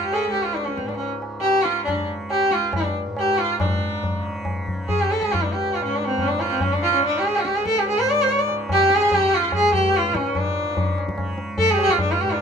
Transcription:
Already playing: tanpura C#2 G#2 C#3
0.01 sarangi G4
0.12 sarangi G#4 A4, tabla na
0.18 sarangi G#4
0.23 tanpura C#2, sarangi A4
0.31 sarangi G4, tabla na
0.43 sarangi F4
0.54 sarangi D4, tabla te
0.65 sarangi C#4, tabla te
0.77 sarangi C4, tabla ke
0.84 tanpura G#2, sarangi D4
0.89 tabla te
0.96 sarangi C#4, tabla tin
1.22 tabla na
1.40 tanpura C#3, sarangi G4, tabla na
1.63 sarangi F4, tabla te
1.85 sarangi D4, tabla na, tabla ge
1.95 tanpura C#3
2.30 sarangi G4, tabla na
2.51 tanpura C#2, sarangi F4, tabla te
2.73 sarangi D4, tabla na, tabla ge
3.06 tanpura G#2
3.17 sarangi G4, tabla na
3.38 sarangi F4, tabla te
3.60 tanpura G#2, sarangi D4, tabla na, tabla ge
4.03 tabla tin, tabla ge
4.15 tanpura C#3
4.45 tabla na, tabla ge
4.67 tanpura C#3, tabla ge
4.89 sarangi G#4, tabla tin, tabla ge
5.01 sarangi G4
5.11 sarangi A4, tabla na
5.21 tanpura C#2, sarangi G#4, tabla ke
5.32 sarangi F4, tabla tin, tabla ge
5.43 sarangi D4
5.52 sarangi G4
5.74 sarangi F4, tabla na
5.80 tanpura G#2
5.85 sarangi C#4
5.96 sarangi D4
6.04 sarangi C4 C#4
6.18 sarangi C#4, tabla tin, tabla ge
6.28 sarangi D4
6.34 tanpura C#3
6.39 sarangi F4, tabla na
6.50 sarangi C4
6.60 sarangi C#4, tabla tin, tabla ge
6.73 sarangi D4
6.82 sarangi F4, tabla na
6.91 tanpura C#3, sarangi C#4
7.03 sarangi D4, tabla te
7.16 sarangi G4
7.23 sarangi G#4, tabla te
7.37 sarangi F4
7.44 tanpura C#2, sarangi G4, tabla te
7.55 sarangi G#4, tabla te
7.66 sarangi A4, tabla ke
7.76 sarangi G4, tabla te
7.86 sarangi G#4, tabla tin
7.97 tanpura G#2, sarangi C5
8.07 sarangi D5, tabla na
8.22 sarangi C5
8.27 sarangi C#5, tabla tin
8.39 sarangi D5
8.48 tanpura C#3, tabla na
8.69 sarangi G4, tabla na, tabla ge
8.90 tabla te
8.96 sarangi G#4
9.02 tanpura C#3
9.11 sarangi G4, tabla tin, tabla ge
9.34 sarangi F4
9.52 sarangi G#4, tabla na, tabla ge
9.56 tanpura C#2
9.73 sarangi G4, tabla ge
9.94 sarangi F4, tabla te
10.04 tabla te
10.09 tanpura G#2
10.15 sarangi C#4, tabla ke
10.26 tabla te
10.35 sarangi D4, tabla na, tabla ge
10.64 tanpura C#3
10.77 tabla tin, tabla ge
10.98 tabla na
11.09 tabla ke
11.15 tanpura C#3, tabla na, tabla ge
11.38 tabla te
11.58 sarangi A4, tabla tin, tabla ge
11.67 tanpura C#2, sarangi G#4
11.73 sarangi G4 G#4
11.78 sarangi G4, tabla na
11.88 sarangi F4, tabla ke
11.98 sarangi D4, tabla tin, tabla ge
12.11 sarangi F4
12.21 tanpura G#2, sarangi G4
12.29 sarangi D4 F4

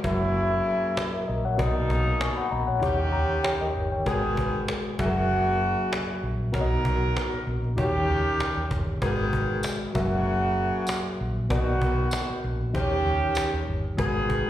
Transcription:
0.03 fingered electric bass F#1, horn section C#3 A#3 E4, reed electric piano F#3 F#4 A#4 E5, cajon bass
0.34 cajon slap
0.67 cajon slap
0.97 cajon slap
1.14 reed electric piano A#4 E5
1.28 fingered electric bass A#1, reed electric piano A#4 D#5
1.45 reed electric piano C#5 F#5
1.57 fingered electric bass B1, horn section B2 A#3 D#4, reed electric piano B3 F#4 A#4 D5, cajon bass
1.66 reed electric piano D#5
1.90 cajon bass
2.21 reed electric piano G#5 C#6, cajon slap
2.36 reed electric piano F#5 B5, muted fingered electric bass stroke
2.51 fingered electric bass A#1, reed electric piano D#5 A#5, cajon slap
2.67 reed electric piano C#5 F#5
2.81 fingered electric bass D#2, reed electric piano D#3 D#4 G4 C#5, horn section D#3 C#4 G4, cajon bass
3.12 fingered electric bass C#2, reed electric piano A#5, cajon slap
3.44 reed electric piano G4 C#5 G5, cajon slap
3.61 fingered electric bass D#2, reed electric piano A#4 D#5
3.76 fingered electric bass G1
3.92 reed electric piano C#5 G5
4.05 fingered electric bass G#1, horn section D#3 B3 G#4, reed electric piano G#3 F#4 A#4 B4, cajon bass
4.37 cajon bass
4.54 muted fingered electric bass stroke
4.68 cajon slap
4.98 fingered electric bass F#1, horn section C#3 A#3 F#4, reed electric piano F#3 F#4 G#4 E5, cajon bass
5.06 reed electric piano A#4
5.29 cajon slap
5.62 cajon slap
5.93 cajon slap
6.23 fingered electric bass A#1
6.52 fingered electric bass B1, horn section F#3 D#4 A#4, reed electric piano B3 F#4 A#4 C#5, cajon bass
6.61 reed electric piano D#5
6.85 cajon bass
7.17 cajon slap
7.34 muted fingered electric bass stroke
7.47 fingered electric bass A#1, cajon slap
7.64 cajon slap
7.76 fingered electric bass D#2, reed electric piano D#3 D#4 F#4 C#5, horn section D#3 C#4 G4, cajon bass
7.84 reed electric piano G4
8.10 fingered electric bass C#2, cajon slap
8.40 cajon slap
8.57 fingered electric bass D#2
8.71 fingered electric bass G1, cajon bass, cajon slap
9.02 fingered electric bass G#1, horn section D#3 B3 G#4, reed electric piano G#3 F#4 A#4 B4, cajon bass
9.33 cajon bass
9.50 muted fingered electric bass stroke
9.63 cajon slap, tambourine
9.93 fingered electric bass F#1, horn section C#3 A#3 F#4, reed electric piano F#3 F#4 A#4 E5, cajon bass
10.25 cajon slap
10.58 cajon slap
10.87 cajon slap, tambourine
11.21 fingered electric bass A#1
11.49 fingered electric bass B1, horn section D#3 B3 F#4, reed electric piano B3 F#4 A#4 D5, cajon bass
11.58 reed electric piano D#5
11.82 cajon bass
12.11 cajon slap, tambourine
12.30 muted fingered electric bass stroke
12.44 fingered electric bass A#1, cajon slap
12.73 fingered electric bass D#2, reed electric piano D#3 D#4 G4 C5, horn section D#3 C#4 G4, cajon bass
12.82 reed electric piano C#5
13.06 fingered electric bass C#2, cajon slap
13.35 cajon slap, tambourine
13.54 fingered electric bass D#2
13.68 fingered electric bass G1
13.97 fingered electric bass G#1, horn section D#3 B3 G#4, reed electric piano G#3 F#4 A#4 B4, cajon bass
14.30 cajon bass

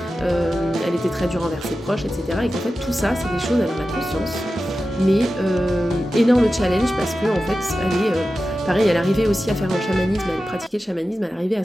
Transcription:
Already playing: tenor saxophone A3
0.08 fingered electric bass E3, upright piano G3 D4 E4 B4, tenor saxophone B3, snare, closed hi-hat, tambourine
0.19 kick
0.29 fingered electric bass E2, upright piano G3 D4 E4 A4, tenor saxophone G3, kick, closed hi-hat, tambourine
0.41 closed hi-hat
0.52 fingered electric bass E3, upright piano G3 D4 E4 G4, kick, closed hi-hat, tambourine
0.74 upright piano G3 D4 E4 A4, tenor saxophone A3, snare, clap, closed hi-hat, tambourine
0.96 fingered electric bass B2, upright piano G3 D4 E4 A4, snare, closed hi-hat, tambourine
1.09 fingered electric bass C#2
1.18 fingered electric bass D2, upright piano F#3 C#4 D4 A4, kick, closed hi-hat, tambourine
1.40 upright piano F#3 C#4 D4 A4, closed hi-hat, tambourine
1.53 fingered electric bass C#2
1.62 fingered electric bass A1, upright piano F#3 C#4 D4 A4, snare, clap, closed hi-hat, tambourine
1.86 fingered electric bass D3, upright piano F#3 C#4 D4 A4, closed hi-hat, tambourine
1.98 kick
2.08 fingered electric bass D2, upright piano F#3 C#4 D4 B4, kick, closed hi-hat
2.19 closed hi-hat
2.30 fingered electric bass F#2, upright piano F#3 C#4 D4 E4, kick, closed hi-hat, tambourine
2.53 upright piano F#3 C#4 D4 A4, snare, clap, closed hi-hat, tambourine
2.75 fingered electric bass C#2, upright piano F#3 C#4 D4 A4, tenor saxophone C#4, kick, snare, closed hi-hat, tambourine
2.87 fingered electric bass D#2, closed hi-hat
2.98 fingered electric bass E2, upright piano E3 A3 D4 G4, tenor saxophone E4, kick, closed hi-hat, tambourine
3.20 upright piano E3 A3 D4 G4, tenor saxophone F#4, kick, closed hi-hat, tambourine
3.33 fingered electric bass D2
3.43 fingered electric bass E2, upright piano E3 A3 D4 F#4, tenor saxophone D4, snare, clap, closed hi-hat, tambourine
3.65 upright piano E3 A3 D4 G4, fingered electric bass E3, tenor saxophone G4, snare, closed hi-hat, tambourine
3.77 kick
3.87 upright piano E3 A3 D4 G4, horn section A3 D4 G4 D5, kick, closed hi-hat, tambourine
3.92 tenor saxophone F#4
4.10 fingered electric bass E2, upright piano E3 A3 D4 G4, kick, closed hi-hat, tambourine
4.14 tenor saxophone E4
4.33 upright piano E3 A3 D4 G4, snare, clap, tambourine
4.46 snare
4.55 fingered electric bass F#2, upright piano E3 A3 D4 A4, tenor saxophone D4, snare, tambourine
4.67 fingered electric bass C#2, snare
4.77 fingered electric bass D2, upright piano D3 A3 C#4 F#4, kick, closed hi-hat, tambourine
4.83 tenor saxophone C#4
4.91 snare
4.99 upright piano D3 A3 C#4 F#4, closed hi-hat, tambourine
5.12 fingered electric bass C#2
5.22 fingered electric bass A1, upright piano D3 A3 C#4 A4, snare, clap, closed hi-hat, tambourine
5.27 tenor saxophone D4
5.45 upright piano D3 A3 C#4 F#4, snare, closed hi-hat
5.57 fingered electric bass C#2, kick
5.67 fingered electric bass A1, upright piano D3 A3 C#4 F#4, kick, closed hi-hat, tambourine
5.90 upright piano D3 A3 C#4 F#4, fingered electric bass D3, kick, closed hi-hat, tambourine
6.12 upright piano D3 A3 C#4 A4, snare, clap, closed hi-hat, tambourine
6.35 fingered electric bass A2, upright piano D3 A3 C#4 F#4, tenor saxophone E4, kick, closed hi-hat, tambourine
6.46 fingered electric bass D#2, closed hi-hat
6.57 fingered electric bass E2, upright piano E3 A3 D4 G4, tenor saxophone F#4, kick, closed hi-hat, tambourine
6.79 upright piano E3 A3 D4 G4, tenor saxophone G4, kick, closed hi-hat, tambourine
6.91 fingered electric bass D2
7.01 fingered electric bass E2, upright piano E3 A3 D4 G4, tenor saxophone E4, snare, clap, closed hi-hat, tambourine
7.24 upright piano E3 A3 D4 G4, fingered electric bass E3, tenor saxophone A4, closed hi-hat, tambourine
7.36 kick
7.47 upright piano E3 A3 D4 G4, tenor saxophone G4, kick, closed hi-hat
7.68 fingered electric bass E2, upright piano E3 A3 D4 G4, tenor saxophone F#4, kick, closed hi-hat, tambourine
7.91 upright piano E3 A3 D4 G4, snare, clap, closed hi-hat, tambourine
8.14 fingered electric bass F#2, upright piano E3 A3 D4 G4, tenor saxophone E4, snare, closed hi-hat, tambourine
8.25 fingered electric bass C#2
8.35 fingered electric bass D2, upright piano D3 A3 C#4 F#4, tenor saxophone D4, kick, closed hi-hat, tambourine
8.58 upright piano D3 A3 C#4 A4, closed hi-hat, tambourine
8.70 fingered electric bass C#2
8.80 fingered electric bass A1, upright piano D3 A3 C#4 E4, tenor saxophone C#4, snare, clap, closed hi-hat, tambourine
9.03 fingered electric bass D3, upright piano D3 A3 C#4 E4, snare, closed hi-hat, tambourine
9.14 kick
9.25 fingered electric bass A1, upright piano D3 A3 C#4 E4, kick, closed hi-hat, tambourine
9.47 fingered electric bass D3, upright piano D3 A3 C#4 F#4, kick, closed hi-hat, tambourine
9.69 upright piano D3 A3 C#4 E4, tenor saxophone A4, snare, clap, closed hi-hat, tambourine
9.93 fingered electric bass A2, upright piano D3 A3 C#4 A4, tenor saxophone A4, kick, snare, closed hi-hat, tambourine
10.04 fingered electric bass G#1
10.15 tenor saxophone G4, kick, crash
10.40 tenor saxophone F#4
10.62 tenor saxophone E4

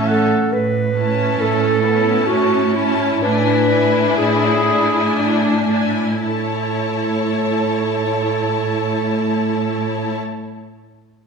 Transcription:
Already playing: double bass section A1, cello section A2, viola section C#4, bassoon E4, violin section E5 A5, flute A5
0.07 clarinet A4, oboe F#5
0.53 cello section A2, clarinet B4
0.96 viola section C#4 E4, violin section A5
1.40 cello section A2, violin section A3, clarinet A4
1.84 violin section B3 A5, viola section C#4 E4
2.27 cello section A2, violin section C#4, clarinet F#4
2.74 viola section C#4 E4, clarinet E4, violin section A5
3.22 cello section A2, viola section D4 E4, violin section D4 G#5, clarinet B4
3.71 viola section D4 E4, violin section E4 G#5
4.17 cello section A2, clarinet G#4
4.64 viola section D4 E4, violin section G#5
5.16 cello section A2, violin section D4
5.71 viola section D4 E4, violin section G#5
6.25 cello section A2, viola section E4, clarinet A4, violin section C#5 A5

